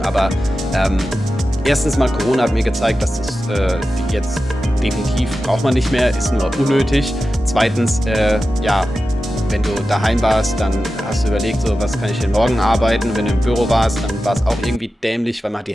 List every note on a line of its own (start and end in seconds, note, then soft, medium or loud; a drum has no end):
0.00 2.43 C#3 medium
0.00 2.43 F#3 medium
0.00 11.08 G#3 medium
0.00 0.30 A#3 medium
0.00 2.43 A#3 medium
0.00 2.47 C4 medium
0.00 0.31 C#4 medium
0.00 0.32 D#4 medium
0.00 0.16 F4 medium
0.00 2.08 F#4 loud
0.00 open hi-hat medium
0.00 shaker medium
0.04 0.28 A#1 loud
0.04 cross-stick loud
0.18 cross-stick loud
0.18 shaker medium
0.30 0.67 G#1 loud
0.30 1.17 A#3 medium
0.30 1.18 C#4 medium
0.30 1.18 D#4 medium
0.30 1.19 G#4 loud
0.30 kick loud
0.30 shaker medium
0.45 shaker medium
0.59 open hi-hat medium
0.59 shaker loud
0.72 1.07 G#1 medium
0.72 shaker medium
0.85 kick loud
0.85 shaker medium
0.99 snare medium
0.99 shaker medium
1.12 1.60 G#2 loud
1.12 cross-stick loud
1.12 open hi-hat medium
1.12 shaker medium
1.27 shaker medium
1.39 kick loud
1.39 shaker medium
1.53 shaker medium
1.65 1.90 G#1 medium
1.65 2.31 A#3 medium
1.65 1.93 C#4 medium
1.65 1.94 D#4 medium
1.65 1.94 G#4 medium
1.65 cross-stick loud
1.65 open hi-hat medium
1.65 shaker loud
1.81 shaker medium
1.93 2.07 A#4 medium
1.93 2.07 F#5 medium
1.93 kick medium
1.93 shaker medium
2.07 2.20 F#4 medium
2.07 2.20 D#5 medium
2.07 shaker medium
2.20 2.34 D#4 medium
2.20 2.34 C5 medium
2.20 cross-stick medium
2.20 snare medium
2.20 open hi-hat medium
2.20 shaker medium
2.33 2.60 C#4 medium
2.33 2.60 A#4 medium
2.33 cross-stick loud
2.33 shaker medium
2.46 2.84 A#1 loud
2.46 6.76 C3 medium
2.46 3.33 G#3 medium
2.46 6.76 A#3 medium
2.46 3.34 C4 medium
2.46 6.76 D#4 medium
2.46 3.34 D#4 medium
2.46 3.35 F4 loud
2.46 kick loud
2.46 shaker medium
2.61 shaker medium
2.75 open hi-hat medium
2.75 shaker loud
2.88 3.24 A#1 loud
2.88 shaker medium
3.01 kick loud
3.01 shaker medium
3.15 shaker medium
3.28 3.76 A#2 loud
3.28 cross-stick medium
3.28 open hi-hat medium
3.28 shaker medium
3.43 shaker medium
3.55 kick loud
3.55 shaker medium
3.69 shaker medium
3.81 4.30 A#1 medium
3.81 4.47 G#3 medium
3.81 4.48 C4 medium
3.81 4.48 D#4 medium
3.81 4.48 F4 medium
3.81 cross-stick loud
3.81 open hi-hat medium
3.81 shaker loud
3.97 shaker medium
4.09 kick medium
4.09 shaker medium
4.23 shaker medium
4.36 4.60 C2 loud
4.36 cross-stick loud
4.36 open hi-hat medium
4.36 shaker medium
4.50 cross-stick loud
4.50 shaker medium
4.62 5.00 A#1 loud
4.62 5.50 G#3 medium
4.62 5.50 C4 medium
4.62 5.51 D#4 medium
4.62 5.51 G4 loud
4.62 kick loud
4.62 shaker medium
4.77 shaker medium
4.91 open hi-hat medium
4.91 shaker medium
5.05 5.40 A#1 medium
5.05 shaker medium
5.17 kick loud
5.17 shaker medium
5.32 snare medium
5.32 shaker soft
5.44 5.92 A#2 loud
5.44 cross-stick loud
5.44 open hi-hat medium
5.44 shaker medium
5.59 shaker medium
5.72 kick loud
5.72 shaker medium
5.85 snare medium
5.85 shaker medium
5.98 6.22 A#1 medium
5.98 cross-stick loud
5.98 open hi-hat medium
5.98 shaker loud
6.13 6.25 G#4 medium
6.13 6.25 F5 medium
6.13 shaker medium
6.26 6.39 G4 medium
6.26 6.39 D#5 medium
6.26 kick medium
6.26 shaker medium
6.40 6.53 F4 medium
6.40 6.52 D5 medium
6.40 shaker medium
6.53 6.67 D#4 medium
6.53 6.66 C5 medium
6.53 cross-stick loud
6.53 snare medium
6.53 open hi-hat medium
6.53 shaker medium
6.66 6.93 D4 medium
6.66 6.93 A#4 medium
6.66 shaker medium
6.79 7.16 G#1 loud
6.79 11.08 C#3 medium
6.79 11.08 F#3 medium
6.79 7.66 A#3 medium
6.79 8.94 A#3 medium
6.79 7.66 C#4 medium
6.79 7.67 D#4 medium
6.79 7.67 F#4 loud
6.79 kick loud
6.79 shaker medium
6.93 shaker medium
7.07 open hi-hat medium
7.07 shaker loud
7.21 7.56 G#1 medium
7.21 shaker medium
7.34 kick loud
7.34 shaker medium
7.48 shaker medium
7.60 8.09 G#2 loud
7.60 cross-stick medium
7.60 open hi-hat medium
7.60 shaker medium
7.75 shaker medium
7.88 kick loud
7.88 shaker medium
8.02 shaker medium
8.14 8.63 G#1 medium
8.14 8.80 A#3 medium
8.14 8.80 C#4 medium
8.14 8.81 D#4 medium
8.14 8.81 F#4 loud
8.14 cross-stick loud
8.14 open hi-hat medium
8.14 shaker loud
8.29 shaker medium
8.42 kick medium
8.42 shaker medium
8.56 shaker medium
8.69 8.93 A#1 medium
8.69 cross-stick loud
8.69 open hi-hat medium
8.69 shaker medium
8.82 cross-stick loud
8.82 shaker medium
8.95 9.32 G#1 loud
8.95 9.82 A#3 medium
8.95 9.83 C#4 medium
8.95 9.83 D#4 medium
8.95 9.83 F#4 loud
8.95 11.10 C5 medium
8.95 kick loud
8.95 shaker medium
9.09 shaker medium
9.23 open hi-hat medium
9.23 shaker loud
9.37 9.72 G#1 medium
9.37 shaker medium
9.50 kick loud
9.50 shaker medium
9.64 snare medium
9.64 shaker soft
9.76 10.25 G#2 loud
9.76 cross-stick loud
9.76 open hi-hat medium
9.76 shaker medium
9.91 shaker medium
10.04 kick loud
10.04 shaker medium
10.18 shaker medium
10.30 10.55 G#1 medium
10.30 10.96 A#3 medium
10.30 10.96 C#4 medium
10.30 10.97 D#4 medium
10.30 10.97 F4 loud
10.30 cross-stick loud
10.30 open hi-hat medium
10.30 shaker loud
10.45 shaker medium
10.58 kick medium
10.58 shaker medium
10.72 shaker medium
10.85 cross-stick loud
10.85 snare medium
10.85 open hi-hat medium
10.85 shaker medium
10.99 cross-stick loud
10.99 shaker medium
11.11 11.48 A#1 loud
11.11 14.76 C3 medium
11.11 11.98 G#3 medium
11.11 14.76 G#3 medium
11.11 14.76 A#3 medium
11.11 11.99 C4 medium
11.11 14.76 D#4 medium
11.11 11.99 D#4 medium
11.11 12.00 F4 loud
11.11 kick loud
11.11 shaker medium
11.26 shaker medium
11.40 open hi-hat medium
11.40 shaker loud
11.53 11.89 A#1 loud
11.53 shaker medium
11.66 kick loud
11.66 shaker medium
11.80 shaker medium
11.93 12.41 A#2 loud
11.93 cross-stick loud
11.93 open hi-hat medium
11.93 shaker medium
12.08 shaker medium
12.20 kick loud
12.20 shaker medium
12.34 shaker medium
12.46 13.03 A#1 loud
12.46 13.12 G#3 medium
12.46 13.12 C4 medium
12.46 13.13 D#4 medium
12.46 13.13 G4 medium
12.46 cross-stick loud
12.46 open hi-hat medium
12.46 shaker loud
12.62 shaker medium
12.74 kick medium
12.74 shaker medium
12.88 shaker medium
13.01 13.25 C2 medium
13.01 cross-stick loud
13.01 open hi-hat medium
13.01 shaker medium
13.15 cross-stick loud
13.15 shaker medium
13.27 13.65 A#1 loud
13.27 14.14 G#3 medium
13.27 14.15 C4 medium
13.27 14.15 D#4 medium
13.27 14.16 G4 loud
13.27 kick loud
13.27 shaker medium
13.42 shaker medium
13.56 open hi-hat medium
13.56 shaker loud
13.70 14.11 A#1 medium
13.70 shaker medium
13.82 kick loud
13.82 shaker medium
13.97 snare medium
13.97 shaker soft
14.09 14.33 A#2 loud
14.09 cross-stick loud
14.09 open hi-hat medium
14.09 shaker medium
14.24 shaker medium
14.36 14.49 A#1 medium
14.36 kick loud
14.36 shaker medium
14.50 snare medium
14.50 shaker medium
14.62 14.76 C2 medium
14.62 14.76 G#3 medium
14.62 14.76 C4 medium
14.62 14.76 D#4 medium
14.62 14.76 G#4 medium
14.62 cross-stick loud
14.62 open hi-hat medium
14.62 shaker loud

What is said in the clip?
Aber ähm, erstens mal, Corona hat mir gezeigt, dass das äh, jetzt definitiv braucht man nicht mehr, ist nur unnötig. Zweitens, äh, ja, wenn du daheim warst, dann hast du überlegt, so, was kann ich denn morgen arbeiten? Und wenn du im Büro warst, dann war es auch irgendwie dämlich, weil man die